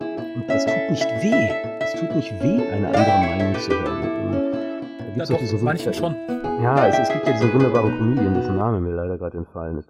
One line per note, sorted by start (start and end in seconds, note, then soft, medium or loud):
0.00 0.16 E2 medium
0.00 0.19 E3 medium
0.00 0.20 B3 soft
0.00 0.17 E4 medium
0.00 0.17 G#4 medium
0.17 0.63 A2 medium
0.17 0.97 E4 medium
0.48 2.40 C#4 medium
0.48 0.66 E5 medium
0.66 1.11 A2 medium
0.66 1.47 A4 medium
0.66 0.98 E5 medium
0.98 1.94 E4 medium
0.98 1.31 E5 medium
1.16 1.60 A2 medium
1.32 1.47 E5 medium
1.48 2.58 A4 medium
1.48 1.79 E5 medium
1.64 2.08 A2 medium
1.81 2.26 E5 loud
1.94 2.10 E4 medium
2.10 2.55 A2 medium
2.10 2.87 E4 medium
2.40 2.86 C#4 medium
2.56 3.02 A2 medium
2.56 3.37 A4 medium
2.87 2.97 C#4 medium
2.93 3.84 E4 soft
2.93 3.06 E5 medium
2.93 3.07 G5 medium
3.06 3.51 A2 medium
3.06 3.21 E5 medium
3.06 3.23 G5 medium
3.23 3.38 C#5 medium
3.23 3.38 E5 loud
3.39 4.02 A4 medium
3.39 3.54 C#5 medium
3.39 3.55 E5 medium
3.54 3.99 A2 medium
3.54 3.69 G4 medium
3.54 3.69 B4 medium
3.70 3.85 G4 medium
3.70 3.85 B4 medium
3.86 4.03 E4 medium
3.86 4.79 A4 medium
4.02 4.47 A2 medium
4.02 4.53 E4 medium
4.33 5.92 C#4 medium
4.52 4.96 A2 medium
4.52 4.82 E4 medium
4.82 5.77 E4 medium
4.99 5.43 A2 medium
5.30 5.93 A4 medium
5.49 5.92 A2 medium
5.79 5.94 E4 medium
5.97 6.40 E2 medium
5.97 6.74 E4 medium
6.28 7.86 B3 medium
6.44 6.88 E2 medium
6.44 7.21 G#4 medium
6.75 7.86 E4 medium
6.75 6.92 E5 medium
6.75 6.92 G5 medium
6.92 7.35 E2 medium
6.92 7.07 E5 medium
6.92 7.07 G5 medium
7.09 7.24 G#4 medium
7.09 7.24 E5 medium
7.23 7.85 G#4 medium
7.23 7.39 G#4 medium
7.23 7.40 E5 medium
7.40 7.68 G#2 medium
7.40 7.54 G#4 medium
7.40 7.56 B4 medium
7.59 7.72 G#4 medium
7.59 7.73 B4 medium
7.68 7.86 A2 medium
7.75 8.61 B4 medium
7.85 8.30 B2 medium
7.85 8.61 D#4 medium
8.17 8.61 B3 medium
8.34 8.61 B2 medium
8.34 8.61 F#4 medium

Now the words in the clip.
Und das tut nicht weh. Es tut nicht weh, eine andere Meinung zu hören. Und da gibt's Ja, doch diesen manchen schon. Ja, es, es gibt ja diesen wunderbaren Comedian, dessen Name mir leider gerade entfallen ist.